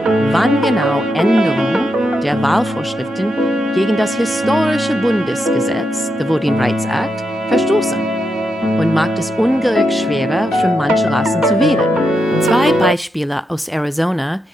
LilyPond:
<<
  \new Staff \with { instrumentName = "Synth pluck" } { \time 6/8 \key a \major \tempo 4. = 56 a'16 r8 a'16 cis''16 r16 a'16 e''16 r16 a'16 cis''16 e''16 | r2. | r2. | r2. |
r2. | a'16 e''16 a''16 a'16 r16 cis''16 a'16 r8 a'16 cis''16 e''16 | }
  \new Staff \with { instrumentName = "Analog synth pad" } { \time 6/8 \key a \major <b e' cis''>2. | <b e' cis''>2.~ | <b e' cis''>2. | <fis e' cis''>2.~ |
<fis e' cis''>2. | <b e' cis''>2. | }
  \new Staff \with { instrumentName = "Upright piano" } { \time 6/8 \key a \major << { a'2~ a'8 r8 | r2. | r2. | r2. |
r4. e''4 fis''8 | e''8. d''16 cis''16 b'16 a'4 b'16 d''16 | } \\ { a,8 cis'8 e'8 fis'8 e'8 b'8 | a,4. <cis' e' b'>4. | a,4. <cis' e' b'>4. | a,4. <cis' e' fis'>4. |
a,4. <cis' e' fis'>4. | a,8 e'8 e8 cis'8 e8 e'8 | } >> }
  \new Staff \with { instrumentName = "Viola" } { \time 6/8 \key a \major cis'4. e'8 cis'8 b8 | cis'2.~ | cis'2. | e'2.~ |
e'2~ e'8 r8 | r4. fis'4. | }
>>